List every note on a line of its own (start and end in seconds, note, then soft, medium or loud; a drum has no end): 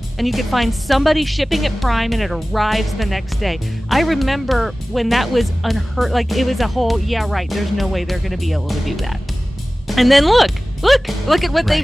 0.02 0.22 E1 medium
0.02 closed hi-hat medium
0.31 0.52 E1 medium
0.31 snare loud
0.31 closed hi-hat medium
0.62 0.82 E1 medium
0.62 kick medium
0.62 closed hi-hat medium
0.92 1.12 G1 medium
0.92 kick loud
0.92 closed hi-hat medium
1.22 1.42 G1 medium
1.22 closed hi-hat medium
1.51 1.71 G1 medium
1.51 snare medium
1.51 closed hi-hat medium
1.82 2.02 G1 medium
1.82 kick medium
1.82 closed hi-hat medium
2.12 2.32 G1 medium
2.12 kick medium
2.12 closed hi-hat medium
2.42 2.62 G1 medium
2.42 closed hi-hat medium
2.71 2.91 G1 medium
2.71 snare loud
2.71 closed hi-hat medium
3.02 3.22 B1 medium
3.02 kick medium
3.02 closed hi-hat medium
3.32 3.52 A1 medium
3.32 kick loud
3.32 closed hi-hat medium
3.61 3.81 A2 medium
3.61 closed hi-hat medium
3.91 4.11 A1 medium
3.91 snare loud
3.91 closed hi-hat medium
4.21 4.41 A1 medium
4.21 kick medium
4.21 closed hi-hat medium
4.51 4.71 A1 medium
4.51 kick medium
4.51 closed hi-hat medium
4.80 5.01 A1 medium
4.80 closed hi-hat medium
5.10 5.30 A1 medium
5.10 snare medium
5.10 closed hi-hat medium
5.41 5.61 E2 medium
5.41 kick medium
5.41 closed hi-hat medium
5.70 5.91 D2 medium
5.70 kick loud
5.70 closed hi-hat medium
6.00 6.20 D2 medium
6.00 closed hi-hat medium
6.29 6.50 D2 medium
6.29 snare loud
6.29 closed hi-hat medium
6.60 6.80 D2 medium
6.60 kick medium
6.60 closed hi-hat medium
6.90 7.10 D2 medium
6.90 kick loud
6.90 closed hi-hat medium
7.19 7.40 D2 medium
7.19 closed hi-hat medium
7.49 7.69 D2 medium
7.49 snare medium
7.49 closed hi-hat medium
7.80 8.00 D2 medium
7.80 kick medium
7.80 closed hi-hat medium
8.09 8.30 E1 medium
8.09 kick loud
8.09 closed hi-hat medium
8.39 8.59 E2 medium
8.39 closed hi-hat medium
8.69 8.89 E1 medium
8.69 snare loud
8.69 closed hi-hat medium
8.99 9.19 E1 medium
8.99 kick medium
8.99 closed hi-hat medium
9.29 9.49 E1 medium
9.29 kick medium
9.29 closed hi-hat medium
9.58 9.78 E1 medium
9.58 closed hi-hat medium
9.88 10.08 E1 medium
9.88 snare loud
9.88 closed hi-hat medium
10.19 10.39 E1 medium
10.19 kick medium
10.19 closed hi-hat medium
10.49 10.69 G1 medium
10.49 kick loud
10.49 closed hi-hat medium
10.78 10.98 G1 medium
10.78 closed hi-hat medium
11.08 11.28 G1 medium
11.08 snare loud
11.08 closed hi-hat medium
11.38 11.69 F1 medium
11.38 kick medium
11.38 closed hi-hat medium
11.68 11.81 E1 medium
11.68 kick loud
11.68 closed hi-hat medium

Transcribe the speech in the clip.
and you could find somebody shipping it prime and it arrives the next day. I remember when that was unheard like it was a whole yeah right there's no way they're going to be able to do that. And then look, look, look at what right.